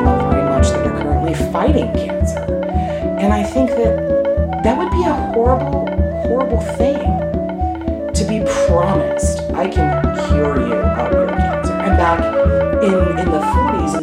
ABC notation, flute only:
X:1
M:4/4
L:1/16
Q:"Swing" 1/4=223
K:D
V:1 name="Flute"
g4 e4 d6 z3/2 g/2 | f2 e2 e2 d3/2 e/2 d2 e2 d2 d2 | e2 d2 c2 d2 f2 d2 e4 | f2 e2 e2 c2 c2 d2 c2 c2 |
d2 f2 g2 a2 b2 a2 g2 e2 | f2 e2 e2 d2 d2 e2 d2 d2 | e2 d2 c2 d2 f2 d2 e4 | f2 z2 e2 d2 d2 e2 c2 c2 |
d12- d2 z2 | f2 e2 e2 d2 d2 e2 d2 d2 | e2 d2 c2 d3/2 g/2 f2 d2 e4 | f2 e2 e2 c2 c2 d2 c2 c2 |
d2 f2 g2 a2 b2 a2 g2 e2 |]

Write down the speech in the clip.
love very much that are currently fighting cancer. And I think that that would be a horrible, horrible thing to be promised I can cure you of your cancer. And back mm-hmm. in, in the 40s and